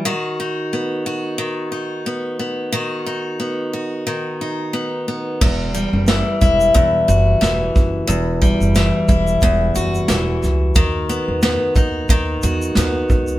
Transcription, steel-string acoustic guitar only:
X:1
M:4/4
L:1/8
Q:"Swing 16ths" 1/4=90
K:Elyd
V:1 name="Steel-string acoustic guitar"
[D,F] D B, F D, D B, B, | [D,F] D B, F D, D B, B, | E,, =G, E, E E,, F E,2 | E,, =G, E, E E,, F E,2 |
D, B, B, D D, F B,2 |]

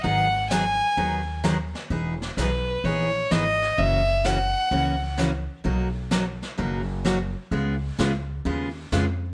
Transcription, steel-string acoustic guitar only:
X:1
M:4/4
L:1/8
Q:"Swing" 1/4=128
K:B
V:1 name="Steel-string acoustic guitar"
[D,F,B,DG] z [D,F,B,DG] z [D,F,B,DG] z [D,F,B,DG] z | [E,B,DG] z [E,B,DG] z [E,B,DG] z [E,B,DG] z | [C,E,A,CF] z [C,E,A,CF] z [C,E,A,CF] z [C,E,A,CF] z | [B,,F,A,DF] z [B,,F,A,DF] z [B,,F,A,DF] z [B,,F,A,DF] z |
[C,G,B,^EG] z [C,G,B,EG] z [C,G,B,EG] z [C,G,B,EG] z |]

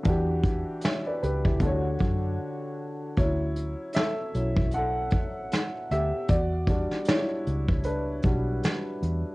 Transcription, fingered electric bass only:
X:1
M:4/4
L:1/16
Q:"Swing 16ths" 1/4=77
K:D
V:1 name="Fingered electric bass" clef=bass
E,,3 z3 C,,2 D,,2 F,,2 z4 | D,,3 z3 B,,,4 A,,,2 z2 D,, z | E,,3 z3 C,,4 B,,,2 z2 E,, z |]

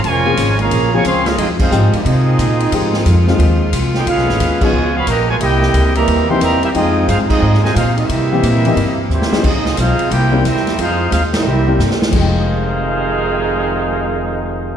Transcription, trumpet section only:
X:1
M:4/4
L:1/8
Q:"Swing" 1/4=178
K:Fm
V:1 name="Trumpet section"
[FBda]3 [Adfb]2 [Bfad'] [Adfc'] [DABf] | [CFAe] [EAcf]2 [CFAe]4- [CFAe]- | [CFAe]4 z3 [EAcg] | [DA_cf]3 [Fcda]2 [Adf_c'] [Gceb] [Fcda] |
[=EB^dg]3 [Gd=eb]2 [Begc'] [Gdeb] [B,^DGe] | [CFAe]2 [EAcf] [CFAe]2 [Fcea] [EAcf] [B,Ge=e]- | [B,Ge=e]6 [B,=EGc]2 | [CFAe]2 [EAcf]2 [=EBcg]2 [CGB=e]2 |
[EAcf]2 [EAcf] [CGB=e]4 z | [EAcf]8- | [EAcf]8 |]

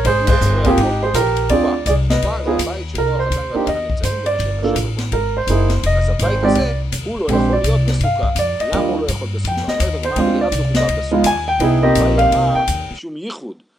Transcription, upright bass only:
X:1
M:4/4
L:1/8
Q:"Swing" 1/4=166
K:Cm
V:1 name="Upright bass" clef=bass
A,,,2 G,,,2 A,,,2 B,,,2 | D,,2 C,,2 _D,,2 E,,2 | C,,2 D,, z E,,2 G,,2 | G,,,2 =A,,,2 ^G,,,2 ^F,,,2 |
F,,,2 A,,,2 C,,2 E,, z | B,,,2 C,,2 G,,2 F,, z | E,,2 G,,2 F,, z E,,2 | D,,2 C,,2 _D,,2 E,,2 |
C,,2 B,,,2 C,, z E,, z |]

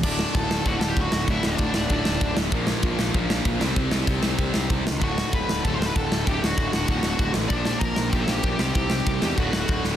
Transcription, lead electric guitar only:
X:1
M:4/4
L:1/8
Q:1/4=192
K:Dmix
V:1 name="Lead electric guitar"
[Dd]2 [Aa]2 (3[Ff] [Aa] [Gg] [Ff]2 | [Ee] [Dd]2 [Dd] [Dd]3 z | z8 | z8 |
[Ff]2 [Bb]2 (3[Aa] [cc'] [Bb] [Aa]2 | [Gg] [Ff]2 [Ff] [Ff]3 z | [Dd]2 [_B_b]2 (3[Gg] [Aa] [Gg]- [Gg]2 | [Gg]4 [Ff]3 z |]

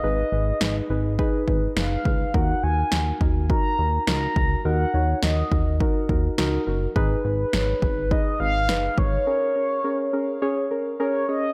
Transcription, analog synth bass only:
X:1
M:4/4
L:1/16
Q:1/4=104
K:Ebm
V:1 name="Analog synth bass" clef=bass
A,,,2 A,,,2 A,,,2 A,,,3 z A,,,2 G,,,2 D,,2 | E,,2 E,,2 E,,2 E,,3 z E,,2 D,,2 D,,2 | E,,2 E,,2 E,,2 E,,3 z E,,2 D,,2 G,,,2 | A,,,2 A,,,2 A,,,2 A,,,3 z A,,,2 G,,,2 A,,,2 |
z16 |]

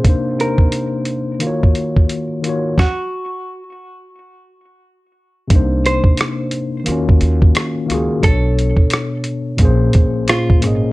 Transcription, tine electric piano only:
X:1
M:4/4
L:1/8
Q:"Swing 16ths" 1/4=88
K:Eblyd
V:1 name="Tine electric piano"
[C,B,DEc] [C,B,DEc]3 [E,B,F_G_d]2 z [E,B,FGd] | z8 | [C,B,DEc]3 z [E,B,_DF_G]2 z [E,B,FG_A] | [=B,,=B,DA_d]3 z [_B,,_B,_D_Ac]2 z [B,,B,DAe] |]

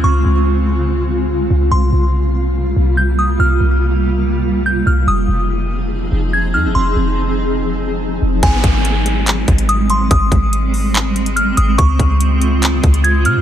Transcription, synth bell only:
X:1
M:4/4
L:1/8
Q:1/4=143
K:Ab
V:1 name="Synth bell"
d'8 | c'6 g' e' | f'6 g' f' | e'6 a' f' |
c'8 | a6 e' c' | e'6 f' e' | d'6 a' f' |]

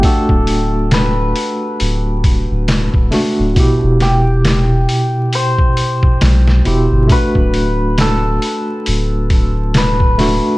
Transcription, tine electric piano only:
X:1
M:4/4
L:1/8
Q:"Swing 16ths" 1/4=68
K:Bphr
V:1 name="Tine electric piano"
[A,DF]6- [A,DF] [A,DF] | [B,,EG]6- [B,,EG] [B,,EG] | [A,DF]6- [A,DF] [A,DF] |]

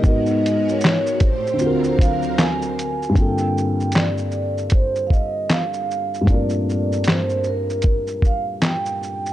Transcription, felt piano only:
X:1
M:4/4
L:1/8
Q:"Swing 16ths" 1/4=77
K:Dm
V:1 name="Felt piano"
[_A,,_C_E_GB]3 z [D,=C^E^F^A]4 | [K:Gm] [G,,D,B,CFA]8 | [G,,A,B,CDFB]8 |]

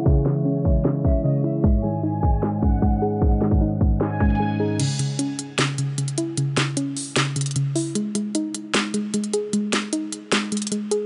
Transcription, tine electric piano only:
X:1
M:4/4
L:1/8
Q:1/4=152
K:C#m
V:1 name="Tine electric piano" clef=bass
[C,CE] E, C, G, C, C C, E | G,, D, G,, G, G,, C G,, D | G,, D, G,, G, G,, C G,, D | z8 |
z8 | z8 | z8 |]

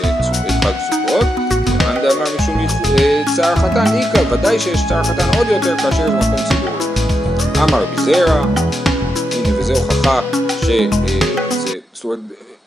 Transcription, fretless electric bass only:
X:1
M:4/4
L:1/16
Q:"Swing 16ths" 1/4=102
K:Alyd
V:1 name="Fretless electric bass" clef=bass
z B,,, z A,,, z6 A,,, F,,, z4 | z A,,, z E,,, z4 E,,2 A,, z2 A,,, z2 | z A,,, z E,,, z6 A,,, z4 A,,, | z E,,, z C,, z4 B,,,2 E,, z2 E,,, z2 |
z E,,, z C,, z6 E,,,2 z4 |]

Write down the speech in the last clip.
את חג סוכות. למאן דאמר משום צער חתן איכא, ודאי שיש צער חתן עוד יותר כאשר זה מקום ציבורי. אמר ביזרע, הנה וזה הוכחה שזה, זאת אומרת,